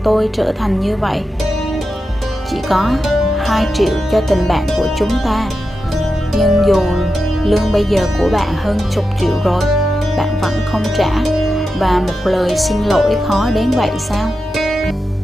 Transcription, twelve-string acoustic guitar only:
1.40 D#4
1.81 C4
2.22 C4
2.63 D#4
3.04 D4
3.45 D#4
3.86 D#4
4.28 D#4
4.68 D#4
5.09 C4
5.50 C4
5.92 D#4
6.33 D4
6.74 D#4
7.15 D#4
7.56 D#4
7.97 D#4
8.38 C4
8.79 C4
9.20 D#4
9.61 D4
10.01 D#4
10.43 D#4
10.84 D#4
11.25 D#4
11.67 C4
12.08 C4
12.49 D#4
12.90 D4
13.32 D#4
13.72 D#4
14.13 D#4
14.54 D#4

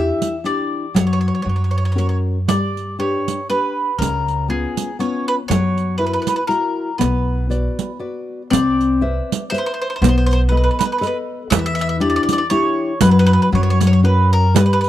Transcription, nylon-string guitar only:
Already playing: D4 E4 G4
0.44 D4 E4 G4
0.94 F#3
1.45 F#3
1.95 C#4 F#4 A#4
2.48 G3
2.99 D4 G4 B4
3.49 D4 G4 B4
4.00 C#3
4.48 B3 C#4 F4
4.99 B3 C#4 F4
5.49 F#3
5.99 E4 F#4 A#4
6.49 E4 F#4 A#4
6.99 B3
7.50 F#4 B4 D5
7.99 F#4 B4 D5
8.51 C4
9.01 B4 C5 E5
9.52 B4 C5 E5
10.02 B3
10.51 A4 B4 D#5
11.01 A4 B4 D#5
11.51 E3
12.00 D4 E4 G4
12.51 D4 E4 G4
13.01 F#3
13.52 F#3
14.03 C#4 F#4 A#4
14.54 G3

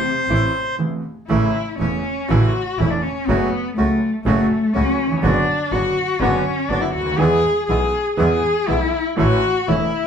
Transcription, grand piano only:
0.30 A1 A2 C3 E3 A3 E4
0.79 E1 E2 C3 E3 A3 E4
1.29 A1 A2 C#3 E3 A3 E4
1.79 E1 E2 C#3 E3 A3 E4
2.30 A1 A2 C#3 E3 A3 E4
2.80 E1 E2 C#3 E3 A3 E4
3.29 F#2 C#3 F#3 A3 F#4
3.78 C#2 C#3 F#3 A3 F#4
4.26 F#2 C#3 F#3 A3 F#4
4.75 C#2 C#3 F#3 A3 F#4
5.06 D#2
5.12 E2
5.17 F2
5.23 F#2 D3 F#3 B3 F#4
5.72 F#2 D3 F#3 B3 F#4
6.21 F#2 D3 F#3 B3 F#4
6.70 F#2 D3 F#3 B3 F#4
7.00 C#2
7.06 D2
7.12 D#2
7.18 E2 E3 G#3 B3 G#4
7.69 B1 B2 E3 G#3 B3 G#4
8.17 E2 E3 G#3 B3 G#4
8.68 B1 B2 E3 G#3 B3 G#4
9.17 A1 A2 E3 A3 C#4 A4
9.68 E1 E2 E3 A3 C#4 A4

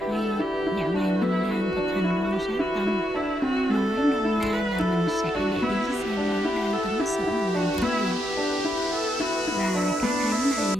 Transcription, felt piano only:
Already playing: E4
0.39 E4
0.67 E4
0.94 D4
1.21 B3
1.76 D4
2.04 E4
2.59 E4
2.87 E4
3.14 D4
3.42 C4
3.97 D4
4.25 E4
4.79 E4
5.07 E4
5.35 D4
5.62 B3
6.17 D4
6.45 E4
6.99 E4
7.27 E4
7.55 D4
7.82 B3
8.37 D4
8.65 E4
9.20 E4
9.47 E4
9.75 D4
10.03 B3
10.58 D4

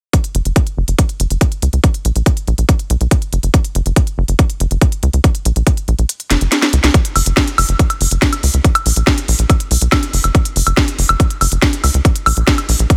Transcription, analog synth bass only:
0.35 F#1
0.45 F#1
0.77 F#1
0.88 F#1
1.20 F#1
1.30 F#1
1.62 C#2
1.73 C#2
2.05 A#1
2.16 A#1
2.47 A#1
2.58 A#1
2.90 B1
3.01 B1
3.33 F#1
3.43 F#1
3.75 F#1
3.86 F#1
4.18 F#1
4.28 F#1
4.60 F#1
4.71 F#1
5.03 C#2
5.13 C#2
5.45 A#1
5.56 A#1
5.88 A#1
5.99 A#1
6.30 F#1
6.41 F#1
6.73 C#2
6.84 C#2
7.16 F#1
7.26 F#1
7.58 F#1
7.69 F#1
8.01 F#1
8.11 F#1
8.43 C#2
8.54 C#2
8.86 A#1
8.96 A#1
9.28 A#1
9.39 A#1
9.71 B1
9.81 B1
10.13 F#1
10.24 F#1
10.56 F#1
10.67 F#1
10.99 F#1
11.09 F#1
11.41 F#1
11.52 F#1
11.84 C#2
11.94 C#2
12.26 A#1
12.37 A#1
12.69 A#1
12.79 A#1

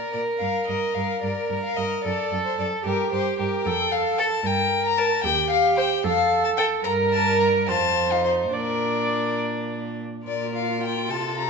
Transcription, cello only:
0.14 A#2
0.41 G2
0.69 G2
0.96 G2
1.23 G2
1.50 G2
1.78 G2
2.05 F#2
2.32 F#2
2.59 F#2
2.86 G2
3.12 G2
3.40 G2
3.66 F2
4.44 G2
5.24 D#2
6.04 F2
6.84 G2
7.68 F2
8.53 A#2
10.25 A#2
11.08 C3

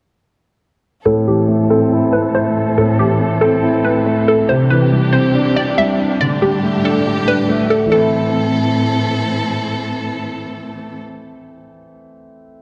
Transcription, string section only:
1.06 A2 E3 C4 A4
4.49 C3 D4 G4
6.20 A2 G3 G4
7.92 A2 E3 C4 A4

